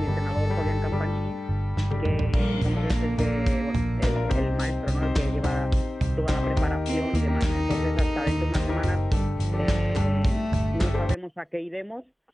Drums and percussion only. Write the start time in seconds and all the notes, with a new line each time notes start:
1.77 snare
1.92 high tom
2.05 mid tom
2.19 floor tom
2.34 kick, crash
2.62 closed hi-hat, floor tom
2.90 kick, snare, clap, closed hi-hat
3.19 closed hi-hat, floor tom
3.46 kick, closed hi-hat
3.75 closed hi-hat, floor tom
4.03 kick, snare, clap, closed hi-hat
4.31 kick, closed hi-hat, floor tom
4.60 closed hi-hat
4.88 closed hi-hat
5.16 kick, snare, clap, closed hi-hat
5.44 closed hi-hat, floor tom
5.72 kick, closed hi-hat
6.01 closed hi-hat, floor tom
6.28 kick, snare, clap, closed hi-hat
6.57 kick, closed hi-hat, floor tom
6.86 closed hi-hat
7.15 closed hi-hat
7.41 kick, snare, clap, closed hi-hat
7.44 clap
7.71 closed hi-hat, floor tom
7.99 kick, closed hi-hat
8.27 closed hi-hat, floor tom
8.54 kick, snare, clap, closed hi-hat
8.56 clap
8.83 closed hi-hat, floor tom
9.12 kick, closed hi-hat
9.40 closed hi-hat
9.68 kick, snare, clap, closed hi-hat
9.95 clap, closed hi-hat, floor tom
10.25 kick, closed hi-hat
10.53 closed hi-hat, floor tom
10.81 kick, snare, clap, closed hi-hat
11.09 closed hi-hat, floor tom